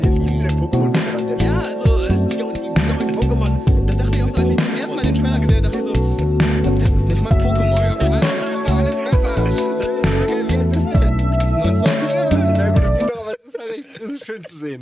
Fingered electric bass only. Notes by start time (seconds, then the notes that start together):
0.03 D2
0.73 B2
1.40 A1
1.85 muted fingered electric bass stroke
2.09 F#2
2.55 muted fingered electric bass stroke
2.76 D2
3.22 C2
3.67 G1
4.37 E2
5.03 D2
5.49 G1
5.95 B1
6.18 D2
6.64 G1
7.31 F#1
8.01 C#2
8.68 C#2
9.13 muted fingered electric bass stroke
9.37 A1
9.83 muted fingered electric bass stroke
10.04 F#1
10.49 E2
10.94 B1
11.64 F#2
12.31 F#2
12.76 B1